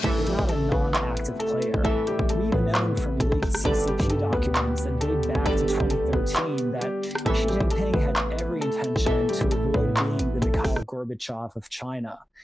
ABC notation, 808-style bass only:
X:1
M:4/4
L:1/16
Q:1/4=133
K:Am
V:1 name="808-style bass" clef=bass
A,,,3 A,,,3 A,,,4- A,,, z4 A,,,- | A,,, z2 A,,,3 A,,4 A,,,2 A,,,2 G,,,2 | G,,,3 G,,3 D,,8- D,, G,,, | G,,,3 G,,,2 D,, G,,,2 z8 |
A,,,3 A,,,3 A,,,4- A,,, z4 A,,,- | A,,, z2 A,,,3 A,,4 A,,,2 A,,,2 G,,,2 |]